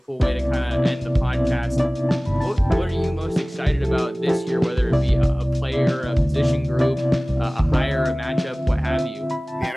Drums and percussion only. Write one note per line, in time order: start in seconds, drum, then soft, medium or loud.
0.21 kick loud
0.21 closed hi-hat medium
0.39 closed hi-hat soft
0.54 closed hi-hat medium
0.71 closed hi-hat soft
0.86 snare medium
1.01 closed hi-hat soft
1.15 kick medium
1.15 closed hi-hat medium
1.33 closed hi-hat soft
1.47 closed hi-hat medium
1.63 closed hi-hat soft
1.78 closed hi-hat medium
1.95 closed hi-hat soft
2.11 snare loud
2.25 closed hi-hat soft
2.41 open hi-hat medium
2.56 kick medium
2.56 closed hi-hat soft
2.72 kick loud
2.72 closed hi-hat medium
2.89 closed hi-hat soft
3.04 closed hi-hat medium
3.21 closed hi-hat soft
3.36 snare medium
3.52 snare soft
3.52 closed hi-hat soft
3.66 kick medium
3.66 closed hi-hat medium
3.85 closed hi-hat soft
3.98 closed hi-hat medium
4.15 closed hi-hat soft
4.29 closed hi-hat medium
4.47 snare soft
4.47 closed hi-hat soft
4.62 snare medium
4.77 kick medium
4.77 closed hi-hat soft
4.93 open hi-hat medium
5.08 kick medium
5.08 closed hi-hat soft
5.23 kick loud
5.23 closed hi-hat medium
5.41 closed hi-hat soft
5.55 closed hi-hat medium
5.72 closed hi-hat soft
5.87 snare loud
6.03 closed hi-hat soft
6.17 kick medium
6.17 closed hi-hat medium
6.34 closed hi-hat soft
6.48 closed hi-hat medium
6.65 closed hi-hat soft
6.79 closed hi-hat medium
6.97 snare soft
6.97 closed hi-hat soft
7.12 snare loud
7.28 closed hi-hat soft
7.44 open hi-hat medium
7.58 kick medium
7.58 closed hi-hat soft
7.74 kick loud
7.74 closed hi-hat medium
7.91 closed hi-hat soft
8.05 closed hi-hat medium
8.23 closed hi-hat soft
8.38 snare medium
8.54 closed hi-hat soft
8.67 kick medium
8.67 closed hi-hat medium
8.85 closed hi-hat soft
8.99 closed hi-hat medium
9.15 closed hi-hat soft
9.30 closed hi-hat medium
9.47 closed hi-hat soft
9.63 snare soft